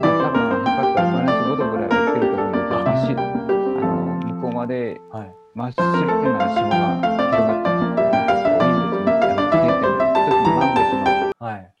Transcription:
<<
  \new Staff \with { instrumentName = "Grand piano" } { \time 6/8 \key f \major \tempo 4. = 64 d''16 c''16 bes'16 c''16 g''16 g''16 f''8 d''8 c''8 | bes'16 a'16 g'16 a'16 d''16 d''16 e''8 g''8 g'8 | a'2~ a'8 r8 | c''16 bes'16 a'16 c''16 f''16 f''16 g''8 f''16 d''16 e''8 |
d''8 e''16 g''16 f''16 e''16 d''8. e''16 f''16 d''16 | e''16 d''16 c''16 e''16 a''16 a''16 bes''16 g''16 a''8 g''8 | }
  \new Staff \with { instrumentName = "Grand piano" } { \time 6/8 \key f \major e16 c'16 bes16 c'16 bes16 g'16 f16 c'16 a16 c'16 a16 f'16 | bes16 d'16 bes16 d'16 bes16 f'16 c16 bes16 g16 bes16 g16 c'16 | <f c' f'>4. r4. | f16 c'16 a16 c'16 a16 f'16 f16 c'16 a16 c'16 a16 f'16 |
f16 bes16 g16 bes16 g16 d'16 f16 bes16 g16 bes16 g16 d'16 | e16 c'16 g16 c'16 g16 g'16 e16 c'16 g16 c'16 g16 g'16 | }
>>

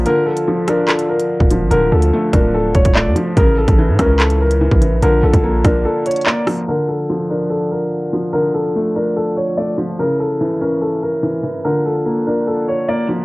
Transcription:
<<
  \new Staff \with { instrumentName = "Grand piano" } { \time 4/4 \key d \minor \tempo 4 = 145 bes'8 a'4 bes'8 a'8 bes'4. | bes'8 a'4 bes'8 a'8 cis''8 d''8 r8 | bes'8 a'4 bes'8 a'8 bes'4. | bes'8 a'4 bes'8 a'8 cis''8 d''8 r8 |
bes'8 a'4 bes'8 a'8 bes'4. | bes'8 a'4 bes'8 a'8 cis''8 d''8 r8 | bes'8 a'4 bes'8 a'8 bes'4. | bes'8 a'4 bes'8 a'8 cis''8 d''8 r8 | }
  \new Staff \with { instrumentName = "Felt piano" } { \clef bass \time 4/4 \key d \minor d4 f8 d'2 f8 | d4 a8 d'4. a8 f8 | cis4 e8 cis'4. e8 e8 | d4 bes8 d'4. bes8 f8 |
d4 f8 d'2 f8 | d4 a8 d'4. a8 f8 | cis4 e8 cis'4. e8 e8 | d4 bes8 d'4. bes8 f8 | }
  \new Staff \with { instrumentName = "French horn section" } { \clef bass \time 4/4 \key d \minor <d f f'>1~ | <d f f'>1 | <cis e e'>1 | <d f bes f'>1 |
<d f f'>1~ | <d f f'>1 | <cis e cis' e'>1 | <d f bes f'>1 | }
  \new Staff \with { instrumentName = "808-style bass" } { \clef bass \time 4/4 \key d \minor r2. r16 d,,8 a,,16 | d,,8 d,8 r8 d,,4 d,,16 d,,8 f,16 r8 | a,,8. a,,8 a,16 cis,4.~ cis,16 a,,8 bes,,16 | bes,,8 bes,,16 bes,,8. bes,,8 r2 |
r1 | r1 | r1 | r1 | }
  \new DrumStaff \with { instrumentName = "Drums" } \drummode { \time 4/4 hh8. hh16 r8 <hh ss>8 <hc hh>16 hh8 hh16 r16 bd16 hh8 | hh8. hh16 r8 <hh bd ss>8 r8 <hh bd>16 <hh bd>16 hc8 hh8 | <hh bd>8. <hh bd>16 r8 <hh bd ss>8 <hc hh>16 hh8 hh16 r16 bd16 hh8 | hh8. <hh bd>16 r8 <hh bd ss>8 r8 hh32 hh32 hh32 hh32 hc8 <hho ss>8 |
r4 r4 r4 r4 | r4 r4 r4 r4 | r4 r4 r4 r4 | r4 r4 r4 r4 | }
>>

